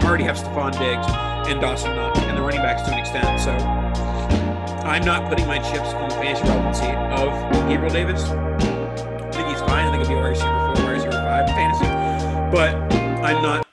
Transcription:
Already playing: upright piano D4 F4 G#4 C6, tonewheel organ D4 F4 G#4 A#4
0.00 upright bass F2, clean electric guitar A#2 F3 G#3 D4, snare, closed hi-hat
0.36 closed hi-hat
0.73 closed hi-hat
0.77 clean electric guitar F4
1.08 upright bass A#1, kick, closed hi-hat
1.14 clean electric guitar G#4
1.44 closed hi-hat
1.80 closed hi-hat
1.86 clean electric guitar A#4
2.15 upright bass A#1, clean electric guitar A#2 F3 G#3 D4, snare, closed hi-hat
2.22 clean electric guitar C#5
2.51 closed hi-hat
2.56 clean electric guitar F5
2.87 kick, closed hi-hat
2.92 clean electric guitar G#5
3.21 upright bass A#1, upright piano D4 F4 G#4 C5, tonewheel organ D4 F4 G#4 A#4, kick, closed hi-hat
3.28 clean electric guitar G#5
3.59 closed hi-hat
3.95 closed hi-hat
4.29 upright bass F2, clean electric guitar A#2 F3 G#3 D4, closed hi-hat
4.33 snare
4.67 closed hi-hat
5.02 kick, closed hi-hat
5.38 upright bass A#1, kick, closed hi-hat
5.74 closed hi-hat
6.10 closed hi-hat
6.43 upright bass A#1, clean electric guitar A#2 F3 G#3 D4, closed hi-hat
6.48 snare
6.79 upright piano F5, closed hi-hat
7.15 upright piano A#5, kick, closed hi-hat
7.50 upright bass D#2, clean electric guitar D#3 A#3 C#4 G4, tonewheel organ A#3 C#4 D#4, upright piano C#4 F4 G4 A#4, kick, closed hi-hat
7.54 tonewheel organ G4
7.89 closed hi-hat
8.25 closed hi-hat
8.59 upright bass A#1, clean electric guitar D#3 A#3 C#4 G4, closed hi-hat
8.63 snare
8.97 closed hi-hat
9.32 clean electric guitar F4, closed hi-hat
9.68 upright bass D#2, clean electric guitar A#4, kick, closed hi-hat
10.04 closed hi-hat
10.39 clean electric guitar A#4, closed hi-hat
10.75 upright bass D#2, clean electric guitar D#3 A#3 C#4 G4 C#5, snare, closed hi-hat
11.11 clean electric guitar F5, closed hi-hat
11.47 clean electric guitar A#5, kick, closed hi-hat
11.80 upright bass D#2, upright piano C#4 F4 G4 A#4, kick, closed hi-hat
11.84 tonewheel organ A#3 C#4 D#4 G4, clean electric guitar G5
12.19 closed hi-hat
12.56 closed hi-hat
12.90 upright bass A#1, clean electric guitar D#3 A#3 C#4 F4 G4, snare, closed hi-hat
13.27 clean electric guitar A#4, closed hi-hat

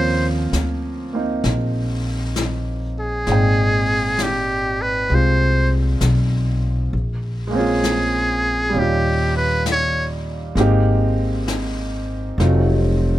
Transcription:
Already playing: upright bass D#2, grand piano F3 A#3 C4 C#4 F4, muted trumpet C5
0.53 upright bass D2, snare, hi-hat pedal
1.13 grand piano A#3 C4 D#4
1.44 upright bass A#1, brush sweep, snare
2.36 snare, hi-hat pedal
3.00 muted trumpet G#4
3.27 upright bass G#1, grand piano A#2 G#3 C4 D#4, brush sweep, snare
3.32 grand piano G5
4.18 snare, hi-hat pedal
4.23 muted trumpet G4
4.82 muted trumpet B4
5.09 upright bass C2, grand piano G#3 C4, brush sweep
5.14 grand piano F4, muted trumpet C5
6.01 upright bass B1, snare, hi-hat pedal
6.92 upright bass A#1, brush sweep
7.47 grand piano G#3 A#3
7.53 grand piano C4 C#4, muted trumpet G#4
7.59 grand piano F4
7.84 snare, hi-hat pedal
8.69 grand piano A#2 G3
8.75 upright bass D#2, grand piano C#4 D#4, brush sweep
8.79 grand piano F4, muted trumpet G4
9.37 muted trumpet B4
9.66 snare, hi-hat pedal
9.72 muted trumpet C#5
10.55 upright bass G#1, grand piano G#3 A#3 C4 D#4, brush sweep, snare
10.60 grand piano G4
11.48 snare, hi-hat pedal
12.38 upright bass F1, grand piano F#3 A3 C4 D#4 F4, brush sweep, snare

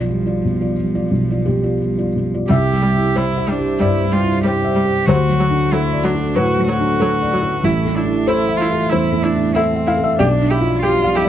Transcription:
Already playing: cello F3, felt piano F4 D5
0.09 felt piano G3
0.26 felt piano F4 D5
0.45 felt piano B2
0.61 felt piano F4 D5
0.79 felt piano G3
0.95 felt piano F4 D5
1.11 felt piano B1
1.31 felt piano F4 D5
1.45 felt piano B2 G4
1.63 felt piano F4 D5
1.81 felt piano G3
1.98 felt piano F4 D5
2.16 felt piano B2
2.34 felt piano F4 D5
2.48 felt piano C2 E5, viola G3, analog synth pad G3 G4 C5, cello G4
2.72 felt piano G3
2.82 viola G3
2.95 felt piano E4
3.16 viola G3, cello E4, felt piano C5
3.38 felt piano E5
3.47 viola G3, cello D4
3.59 felt piano G4
3.79 felt piano G2 D5, viola G3, cello E4
4.03 felt piano G3
4.12 viola G3, cello F4
4.24 felt piano E4
4.43 viola G3, cello G4, felt piano C5
4.65 felt piano E5
4.76 viola G3
4.85 felt piano G4
5.06 felt piano D2 C5, viola F#3, analog synth pad A3 F#4 A4, cello F#4
5.29 felt piano F#3
5.40 viola F#3
5.50 felt piano D4
5.72 viola F#3, cello E4, felt piano A4
5.93 felt piano D5
6.04 viola F#3, cello D4
6.15 felt piano F#4
6.35 felt piano A2 B4, viola F#3, cello F#4
6.59 felt piano F#3
6.68 viola F#3, cello F#4
6.80 felt piano D4
7.00 viola F#3, felt piano A4
7.22 felt piano D5
7.33 viola F#3
7.43 felt piano F#4
7.63 felt piano A1, cello E4, viola E4, analog synth pad E5
7.85 felt piano A3
7.95 cello D4, viola E4
8.04 felt piano E4
8.27 cello E4, viola E4, felt piano A4 C5
8.48 felt piano E5
8.57 viola E4, cello F4
8.72 felt piano A4
8.89 felt piano E2 C5, cello E4, viola E4
9.12 felt piano A3
9.23 cello D4, viola E4
9.35 felt piano E4
9.55 cello C4, viola E4, felt piano A4 E5
9.76 felt piano E5
9.87 viola E4, felt piano F5
9.97 felt piano A4
10.04 felt piano E5
10.19 felt piano B1 D5, analog synth pad F3 G3 D5, cello D4, viola G4
10.42 felt piano D4
10.50 cello E4, viola G4
10.61 felt piano F4
10.82 cello F4, viola G4, felt piano G4
11.04 felt piano F5
11.15 cello E4, viola G4
11.25 felt piano D5

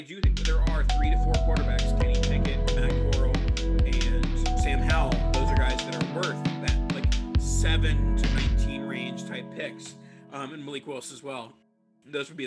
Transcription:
0.23 detuned saw bass F#1, ambient pad C#3 F#3 A3 E4, synth texture B3 B4, kick
0.37 closed hi-hat
0.45 closed hi-hat
0.67 snare
0.89 kalimba F#5, closed hi-hat
1.04 kick
1.34 kalimba E5, kick, closed hi-hat
1.57 snare
1.79 closed hi-hat
2.00 kalimba B4, kick
2.15 closed hi-hat
2.23 closed hi-hat
2.37 detuned saw bass E1
2.45 snare
2.67 kalimba B4, closed hi-hat
2.90 detuned saw bass F#1, kalimba B4, snare
3.13 kick, closed hi-hat
3.35 snare
3.48 kick
3.57 closed hi-hat
3.79 detuned saw bass E1, ambient pad D3 G3 B3, kick
3.93 closed hi-hat
4.01 closed hi-hat
4.15 detuned saw bass D1
4.23 snare
4.46 kalimba F#5, closed hi-hat
4.59 kick
4.68 detuned saw bass E1
4.90 detuned saw bass E1, kalimba E5, kick, closed hi-hat
5.12 snare
5.34 kalimba A5, closed hi-hat
5.48 kalimba A5
5.57 kick
5.70 closed hi-hat
5.79 closed hi-hat
5.92 closed hi-hat
6.01 snare
6.23 closed hi-hat
6.45 snare
6.68 kick, closed hi-hat
6.90 snare
7.04 kick
7.12 closed hi-hat
7.35 detuned saw bass F#1, ambient pad C#3 F#3 A3 E4, kick
8.24 snare
8.38 snare
8.46 kick

